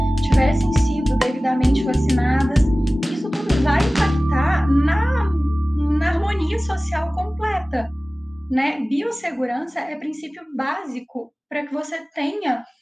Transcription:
Already playing: F#1 F#3 A3 C4 D4 E4 A5
0.18 closed hi-hat
0.32 G1 F3 A3 B3 D4 E4, kick, closed hi-hat
0.61 closed hi-hat
0.76 muted fingered electric bass stroke, kick, closed hi-hat
1.06 G1, closed hi-hat
1.21 cross-stick, closed hi-hat
1.63 F3 A3 B3 D4 F#4, muted fingered electric bass stroke, kick, closed hi-hat
1.73 G4
1.94 D2, closed hi-hat
2.10 closed hi-hat
2.40 closed hi-hat
2.55 G1 F3 A3 B3 D4 D#4, kick, closed hi-hat
2.64 E4
2.87 closed hi-hat
3.03 snare, closed hi-hat
3.33 snare
3.49 C2 F3 A3 B3 D4 G4, snare, closed hi-hat
3.80 snare, closed hi-hat
3.93 F#3 A3 C4, clap
3.98 D2 D4 E4 D6, snare

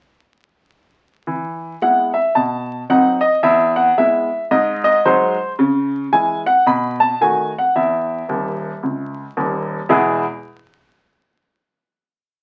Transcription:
1.27 E3
1.82 G#3 B3 E4 F#5
2.14 E5
2.35 B2 A5
2.90 F#3 C4 D#4 F#5
3.21 D#5
3.43 E2 E5
3.76 F#5
3.98 G#3 B3 E4 E5
4.51 G#2 D#5
4.84 D#5
5.05 F#3 G#3 D#4 C5
5.59 C#3
6.12 E3 G#3 E4 G#5
6.46 F#5
6.66 B2 B5
7.00 A5
7.21 D#3 A3 F#4 G#5
7.58 F#5
7.76 E2 E5
8.28 D#1 D#2
8.83 C#2
9.37 D#1 D#2
9.89 E2 B2 G#3 B3 E4 G#4

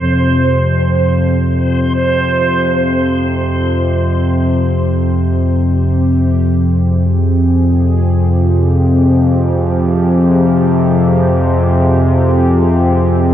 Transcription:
Already playing: F2 C3 C5
1.38 F2 C3 F3
3.05 C4
4.93 G4
6.51 G#4

